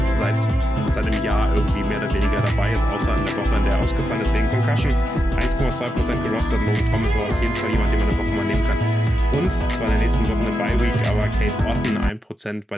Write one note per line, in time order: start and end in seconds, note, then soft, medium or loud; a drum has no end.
0.00 0.17 A1 medium
0.00 0.85 C3 loud
0.00 0.87 E3 medium
0.00 0.76 G#3 medium
0.00 0.34 A3 loud
0.00 0.22 C4 medium
0.00 1.40 C4 loud
0.00 0.89 E4 loud
0.00 5.92 E4 medium
0.00 0.88 B4 medium
0.00 12.10 B4 medium
0.00 1.64 A5 medium
0.07 0.87 E4 loud
0.07 open hi-hat medium
0.07 cabasa medium
0.23 0.58 A2 loud
0.23 0.61 C4 medium
0.23 cabasa soft
0.34 0.50 A3 medium
0.50 0.83 A3 medium
0.50 kick loud
0.50 open hi-hat soft
0.50 cabasa medium
0.60 0.74 A1 medium
0.60 1.29 C4 medium
0.60 open hi-hat medium
0.60 cabasa medium
0.76 1.82 G#3 medium
0.76 low conga medium
0.76 cabasa soft
0.85 1.00 A1 medium
0.85 1.64 C3 loud
0.85 1.65 E3 loud
0.85 1.14 E4 medium
0.85 1.66 E4 loud
0.85 1.66 B4 medium
0.85 kick loud
1.03 1.40 A3 medium
1.03 kick medium
1.03 open hi-hat soft
1.03 cabasa medium
1.14 1.94 E4 medium
1.14 clap medium
1.14 open hi-hat medium
1.14 cabasa medium
1.30 1.65 A1 medium
1.30 2.37 C4 medium
1.30 cabasa soft
1.41 1.56 A3 medium
1.56 1.67 A3 medium
1.56 open hi-hat soft
1.56 low conga medium
1.56 cabasa medium
1.66 1.81 A1 loud
1.66 2.98 C3 medium
1.66 2.99 E3 medium
1.66 1.89 A3 loud
1.66 3.00 E4 loud
1.66 3.00 B4 medium
1.66 5.92 G#5 medium
1.66 kick loud
1.66 open hi-hat medium
1.66 cabasa medium
1.83 2.90 G#3 medium
1.83 cabasa soft
1.94 2.21 E4 medium
2.10 2.32 A1 medium
2.10 2.48 A3 loud
2.10 kick medium
2.10 open hi-hat soft
2.10 cabasa medium
2.21 2.51 D4 loud
2.21 3.02 E4 loud
2.21 open hi-hat medium
2.21 cabasa medium
2.37 2.72 A2 loud
2.37 2.75 C4 medium
2.37 low conga medium
2.37 cabasa soft
2.48 2.63 A3 medium
2.48 2.77 E4 loud
2.48 kick loud
2.48 clap medium
2.64 2.97 A3 medium
2.64 open hi-hat soft
2.64 cabasa medium
2.75 2.88 A1 medium
2.75 3.44 C4 medium
2.75 3.57 D4 loud
2.75 open hi-hat medium
2.75 cabasa medium
2.91 3.97 G#3 medium
2.91 cabasa soft
3.00 3.15 A1 medium
3.00 3.79 C3 medium
3.00 3.79 E3 medium
3.00 3.28 E4 medium
3.00 3.81 E4 loud
3.00 3.80 B4 medium
3.00 kick loud
3.18 3.55 A3 medium
3.18 open hi-hat soft
3.18 low conga medium
3.18 cabasa medium
3.29 4.09 E4 medium
3.29 clap medium
3.29 open hi-hat medium
3.29 cabasa medium
3.44 3.79 A1 medium
3.44 4.51 C4 medium
3.44 cabasa soft
3.55 3.71 A3 medium
3.55 4.10 C4 loud
3.71 3.82 A3 medium
3.71 open hi-hat soft
3.71 cabasa medium
3.80 3.95 A1 loud
3.80 5.12 C3 loud
3.80 5.13 E3 loud
3.80 4.04 A3 loud
3.80 5.14 E4 loud
3.80 5.14 B4 medium
3.80 kick loud
3.80 open hi-hat medium
3.80 cabasa medium
3.98 5.04 G#3 medium
3.98 low conga medium
3.98 cabasa soft
4.09 5.70 B3 loud
4.09 4.35 E4 medium
4.09 open hi-hat soft
4.25 4.46 A1 medium
4.25 4.62 A3 loud
4.25 open hi-hat soft
4.25 cabasa medium
4.36 5.16 E4 loud
4.36 open hi-hat medium
4.36 cabasa medium
4.52 4.86 A2 loud
4.52 4.89 C4 medium
4.52 cabasa soft
4.63 4.78 A3 medium
4.78 5.11 A3 medium
4.78 kick loud
4.78 open hi-hat soft
4.78 low conga medium
4.78 cabasa medium
4.89 5.02 A1 medium
4.89 5.59 C4 medium
4.89 open hi-hat medium
4.89 cabasa medium
5.05 5.96 G#3 medium
5.05 cabasa soft
5.14 5.54 E1 loud
5.14 5.93 C3 medium
5.14 5.93 E3 medium
5.14 5.43 E4 medium
5.14 5.95 E4 medium
5.14 5.94 B4 medium
5.14 kick loud
5.32 5.70 A3 medium
5.32 kick medium
5.32 open hi-hat soft
5.32 cabasa medium
5.43 6.23 E4 medium
5.43 clap medium
5.43 open hi-hat medium
5.43 cabasa medium
5.59 5.68 E1 medium
5.59 6.72 C4 medium
5.59 low conga medium
5.59 cabasa soft
5.71 5.86 A3 medium
5.86 6.03 A3 medium
5.86 open hi-hat soft
5.86 cabasa medium
5.94 6.09 A1 loud
5.94 7.27 B2 loud
5.94 7.27 E3 medium
5.94 7.28 G#3 medium
5.94 6.11 G#3 loud
5.94 7.28 B3 medium
5.94 6.52 D4 loud
5.94 7.29 E4 loud
5.94 12.10 G#4 medium
5.94 12.10 E5 medium
5.94 12.10 B5 medium
5.94 kick loud
5.94 open hi-hat medium
5.94 cabasa medium
6.12 6.38 G#3 medium
6.12 tabla tin medium
6.12 low conga medium
6.12 cabasa soft
6.24 6.50 E4 medium
6.39 6.60 A1 loud
6.39 6.76 G#3 loud
6.39 kick medium
6.39 open hi-hat soft
6.39 tabla na medium
6.39 cabasa medium
6.50 7.05 E4 loud
6.50 7.30 E4 loud
6.50 open hi-hat medium
6.50 cabasa medium
6.66 7.01 A2 loud
6.66 7.04 B3 medium
6.66 cabasa soft
6.77 6.92 G#3 medium
6.77 kick loud
6.77 clap medium
6.92 7.18 G#3 medium
6.92 open hi-hat soft
6.92 tabla ge medium
6.92 low conga medium
6.92 cabasa medium
7.04 7.17 A1 medium
7.04 7.73 B3 medium
7.04 7.32 G#4 loud
7.04 open hi-hat medium
7.04 cabasa medium
7.19 7.45 G#3 medium
7.19 cabasa soft
7.29 7.43 A1 medium
7.29 8.07 B2 medium
7.29 8.08 G#3 medium
7.29 8.09 B3 medium
7.29 7.57 E4 medium
7.29 7.86 F4 loud
7.29 8.09 E5 medium
7.29 kick loud
7.29 tabla na medium
7.29 tabla ge medium
7.46 7.83 G#3 medium
7.46 open hi-hat soft
7.46 cabasa medium
7.57 8.37 E4 medium
7.57 clap medium
7.57 open hi-hat medium
7.57 cabasa medium
7.73 8.08 A1 medium
7.73 8.80 B3 medium
7.73 tabla na medium
7.73 low conga medium
7.73 cabasa soft
7.84 7.99 G#3 medium
7.84 9.99 E4 loud
8.00 8.10 G#3 medium
8.00 open hi-hat soft
8.00 cabasa medium
8.09 8.24 A1 loud
8.09 9.41 B2 medium
8.09 9.42 E3 medium
8.09 9.42 G#3 medium
8.09 8.26 G#3 loud
8.09 9.43 B3 medium
8.09 9.43 E4 loud
8.09 kick loud
8.09 open hi-hat medium
8.09 cabasa medium
8.26 8.53 G#3 medium
8.26 tabla tin medium
8.26 tabla ge medium
8.26 cabasa soft
8.38 8.64 E4 medium
8.53 8.74 A1 loud
8.53 8.90 G#3 loud
8.53 open hi-hat soft
8.53 low conga medium
8.53 cabasa medium
8.64 9.45 E4 loud
8.64 open hi-hat medium
8.64 cabasa medium
8.80 9.15 A2 loud
8.80 9.17 B3 medium
8.80 tabla na soft
8.80 cabasa soft
8.91 9.06 G#3 medium
9.07 9.32 G#3 medium
9.07 kick loud
9.07 open hi-hat soft
9.07 cabasa medium
9.18 9.31 A1 medium
9.18 9.87 B3 medium
9.18 open hi-hat medium
9.18 cabasa medium
9.34 9.59 G#3 medium
9.34 low conga medium
9.34 cabasa soft
9.43 9.58 A1 medium
9.43 10.21 B2 medium
9.43 10.22 E3 loud
9.43 10.22 G#3 loud
9.43 10.23 B3 medium
9.43 9.71 E4 medium
9.43 10.23 E4 loud
9.43 kick loud
9.43 tabla tin medium
9.60 9.97 G#3 medium
9.60 kick medium
9.60 open hi-hat soft
9.60 tabla na medium
9.60 cabasa medium
9.71 10.52 E4 medium
9.71 clap medium
9.71 open hi-hat medium
9.71 cabasa medium
9.87 10.22 A1 medium
9.87 10.94 B3 medium
9.87 tabla na medium
9.87 cabasa soft
9.99 10.13 G#3 medium
10.14 10.24 G#3 medium
10.14 open hi-hat soft
10.14 tabla tin medium
10.14 low conga medium
10.14 cabasa medium
10.23 10.38 A1 loud
10.23 11.55 B2 loud
10.23 11.56 E3 medium
10.23 10.80 G#3 loud
10.23 11.56 G#3 medium
10.23 10.40 G#3 loud
10.23 11.57 B3 medium
10.23 kick loud
10.23 open hi-hat medium
10.23 cabasa medium
10.27 11.57 E4 loud
10.41 10.67 G#3 medium
10.41 tabla tin medium
10.41 cabasa soft
10.52 10.78 E4 medium
10.68 10.89 A1 loud
10.68 11.05 G#3 loud
10.68 kick medium
10.68 open hi-hat soft
10.68 tabla na medium
10.68 cabasa medium
10.79 11.07 B3 loud
10.79 11.59 E4 loud
10.79 open hi-hat medium
10.79 cabasa medium
10.94 11.29 A2 loud
10.94 11.32 B3 medium
10.94 low conga medium
10.94 cabasa soft
11.05 11.20 G#3 medium
11.05 11.35 A3 loud
11.05 kick medium
11.05 clap medium
11.21 11.47 G#3 medium
11.21 open hi-hat soft
11.21 tabla ge medium
11.21 cabasa medium
11.32 11.45 A1 medium
11.32 12.10 G#3 loud
11.32 12.02 B3 medium
11.32 open hi-hat medium
11.32 cabasa soft
11.49 11.74 G#3 medium
11.49 cabasa soft
11.57 11.72 A1 medium
11.57 12.10 B2 medium
11.57 12.10 E3 medium
11.57 12.10 G#3 medium
11.57 12.10 B3 medium
11.57 11.86 E4 medium
11.57 kick loud
11.57 tabla na medium
11.57 tabla ge medium
11.61 12.10 E4 medium
11.75 12.10 G#3 medium
11.75 open hi-hat soft
11.75 low conga medium
11.75 cabasa medium
11.86 12.10 E4 medium
11.86 clap medium
11.86 open hi-hat medium
11.86 cabasa medium
12.02 12.10 A1 medium
12.02 12.10 B3 medium
12.02 tabla na medium
12.02 cabasa soft